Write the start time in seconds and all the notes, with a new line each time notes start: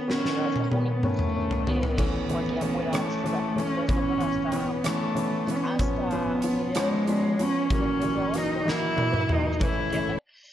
Already playing: B3
0.08 D#3 B3 C#4, snare
0.25 snare
0.39 D#3 B3 C#4
0.56 high tom
0.71 D#3 B3 C#4, high tom
1.03 D#3 A3 B3 C#4, mid tom
1.19 mid tom
1.35 D#3 B3 C#4
1.51 floor tom
1.67 D#3 B3 C#4, floor tom
1.83 floor tom
1.98 E3 A3 B3 C#4, kick, crash
2.29 E3 A3 C#4, closed hi-hat
2.61 E3 A3 C#4, closed hi-hat
2.92 E3 A3 C#4, cross-stick, closed hi-hat
2.97 A3
3.24 E3 A3 C#4, closed hi-hat
3.56 E3 A3 C#4, closed hi-hat
3.88 E3 B3 C#4, kick, closed hi-hat
4.20 E3 B3 C#4, closed hi-hat
4.52 E3 B3 C#4, closed hi-hat
4.84 E3 A3 B3 C#4, cross-stick, closed hi-hat
5.15 E3 B3 C#4, closed hi-hat
5.47 E3 B3 C#4, closed hi-hat
5.51 B3
5.56 C#4
5.65 B3
5.79 F3 B3 C#4, kick, closed hi-hat
6.11 F3 B3 C#4, closed hi-hat
6.42 F3 B3 C#4, closed hi-hat
6.75 F3 G#3 B3 C#4, cross-stick, closed hi-hat
7.07 F3 B3 C#4, closed hi-hat
7.39 F3 B3 C#4, closed hi-hat
7.43 C#4
7.70 E3 F#3 A#3, kick, closed hi-hat
7.75 C#4
8.02 E3 F#3 A#3, closed hi-hat
8.34 E3 F#3 A#3 D#4, cross-stick, closed hi-hat
8.65 E3 F#3 A#3 E4, snare
8.97 E3 F#3 A#3, high tom
9.14 mid tom
9.29 E3 F#3 A#3 D#4, mid tom
9.60 E3 A3 C#4 E4, kick, closed hi-hat
9.92 E3 A3 C#4, closed hi-hat